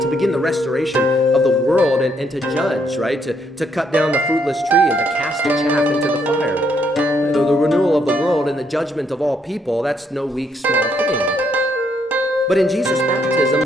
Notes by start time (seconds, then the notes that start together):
Already playing: C3 A#4
0.94 C3 C5
1.78 D5
2.41 C3 C5
2.50 A#4
2.57 C5
3.93 D5
4.13 F5
4.69 G5
4.87 F5
4.98 F5
5.06 F5
5.15 F5
5.23 F5
5.31 F5
5.39 F5
5.44 D3 D5
5.50 D5
5.64 D5
5.69 D5
5.77 D5
5.86 D5
5.94 D5
6.03 D5
6.09 D5
6.16 D5
6.22 A#4
6.26 A#4
6.33 A#4
6.40 A#4
6.48 A#4
6.57 A#4 C5
6.62 A#4
6.70 A#4
6.77 A#4
6.83 A#4
6.95 D3 D5
7.34 A#3
7.71 D4
8.09 F4 D5
10.64 A#4 C5
10.73 C5
10.82 D5
10.92 D5
10.99 D5
11.08 D5
11.13 D5
11.20 D5
11.27 D5
11.37 C5
11.44 D5
11.51 C5
11.76 A#4
12.11 C5
12.50 D5
12.85 C3 C5
12.93 C5
12.99 C5
13.08 C5
13.15 C5
13.23 G3 C5
13.31 C5
13.37 C5
13.45 C5
13.53 C5